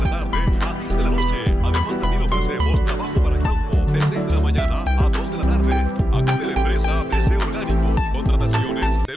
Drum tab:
HH |x-x-x-x-x-x-x-x-|x-x-x-x-x-x-x-x-|x-x-x-x-x-x-x-x-|x-x-x-x-x-x-x-x-|
CP |----x-------x---|----x-------x---|----x-------x---|----x-------x---|
BD |o--o------o-----|---o--o-o-o-----|o--o------o-----|---o----o-o-----|